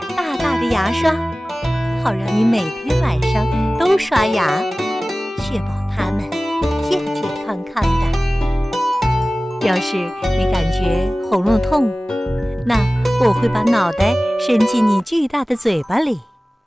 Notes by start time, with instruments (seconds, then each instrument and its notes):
0.02 bouzouki G4
0.09 nylon-string guitar B3, bouzouki F#4
0.34 bouzouki F#4
0.39 upright bass E2, nylon-string guitar E3, bouzouki E4
0.70 upright bass E2, nylon-string guitar B3, bouzouki F#4
0.86 bouzouki E4
1.01 nylon-string guitar E3
1.32 nylon-string guitar B3
1.49 bouzouki D4
1.62 upright bass B1, nylon-string guitar E3, bouzouki E4
1.93 nylon-string guitar B3
2.25 nylon-string guitar E3, bouzouki F#4
2.57 nylon-string guitar B3, bouzouki G4
2.88 upright bass B1, nylon-string guitar B2, bouzouki B4
3.22 bouzouki A4
3.51 nylon-string guitar A3 B3 D4
3.85 bouzouki F#4
4.16 upright bass F#2, nylon-string guitar F#3, bouzouki A4
4.33 bouzouki G4
4.48 bouzouki F#4
4.71 bouzouki G4
4.78 nylon-string guitar A3 B3 D4, bouzouki F#4
5.02 bouzouki A4
5.09 bouzouki G4
5.38 upright bass G1, nylon-string guitar G3
5.99 nylon-string guitar D4 G4 B4
6.32 bouzouki E4
6.61 upright bass D2, nylon-string guitar D3, bouzouki D4
6.71 bouzouki D4
6.79 bouzouki D4
6.83 bouzouki D4
6.92 bouzouki D4
6.99 bouzouki D4
7.06 bouzouki D4
7.15 bouzouki D4
7.23 bouzouki D4, nylon-string guitar D4 G4 B4
7.29 bouzouki D4
7.36 bouzouki D4
7.82 upright bass E1, nylon-string guitar E3, bouzouki E4
8.13 bouzouki G4
8.41 nylon-string guitar D4 E4 G4
8.73 bouzouki B4
9.02 upright bass B1, nylon-string guitar B2, bouzouki A4
9.61 nylon-string guitar D4 E4 G4, bouzouki G4
9.73 bouzouki F#4 G4
10.22 upright bass F#1, nylon-string guitar F#3, bouzouki F#4
10.55 bouzouki F#4
10.83 nylon-string guitar B3 C#4 F#4
11.46 upright bass F#1, nylon-string guitar F#3
12.09 nylon-string guitar C#4 F#4 A#4
12.26 upright bass E1
12.42 upright bass F#1
12.58 upright bass A#1
12.73 upright bass B1, nylon-string guitar B3, bouzouki A4
13.05 bouzouki B4
13.35 nylon-string guitar D4 F#4 B4
13.67 bouzouki C#5
13.98 upright bass F#2, nylon-string guitar F#3, bouzouki D5
14.59 nylon-string guitar F#4 B4 D5, bouzouki B4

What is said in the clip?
大大的牙刷，好让你每天晚上都刷牙，确保它们健健康康的。要是你感觉喉咙痛，那我会把脑袋伸进你巨大的嘴巴里，